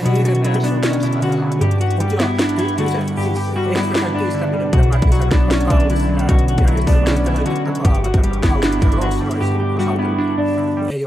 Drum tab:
HH |xxxxxxo-xxxxxx-x|xxxxxxx-xxxxxx-x|----------------|xxxxxxx-xxxxxx-x|
SD |--------o-------|------o-o-------|------o-o-------|------o-o-------|
BD |----------------|----------------|----------------|o--o--o---o-----|

HH |xxxxxxo-xxxxxx-x|xxxxxxx-xxxxxx-x|----------------|
SD |--------o-------|------o-o-------|----------------|
BD |o--o--o---------|o--o--o---o-----|----------------|